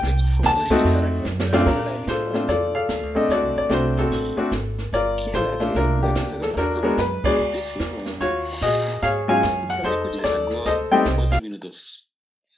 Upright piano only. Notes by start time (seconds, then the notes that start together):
Already playing: G5
0.46 A5
0.70 A3 C4 D#4 F#4
1.52 A#2 A3 C4 D4 F4
1.66 D4 F4 A#4
2.08 F4 A4 C5
2.33 A3 C4 D4 F4
2.49 F4 A4 D5
2.75 A4 D5 F5
3.15 A3 C4 D4 A4 D#5
3.31 F#4 A4 D5
3.58 D5
3.69 A3 C4 D4 F#4 C5
3.99 C4 F#4 A4
4.37 A3 C4 D4 F#4
4.94 F4 A#4 D5
5.35 F4 A4 C5
5.60 A3 A#3 D4 F4
5.76 D4 F4 A#4
6.03 A#3 D4 G4
6.43 A4
6.58 D4 F#4 A#4
6.83 G#3 B3 D4 F#4 A#4
6.99 B4
7.24 G#3 B3 D4 F#4 G#4 D5
8.21 F4 F#4 C#5
8.62 F#4 G#4 D#5
9.03 G#4 C#5 F5
9.28 F#3 G#3 C#4 F4 C#5 F5 G#5
9.70 F#5
9.85 D#4 A4 C5
10.24 A4 D5
10.66 A4 C5 D#5
10.91 G3 A3 C4 D#4 C5 D#5 G5
11.32 F5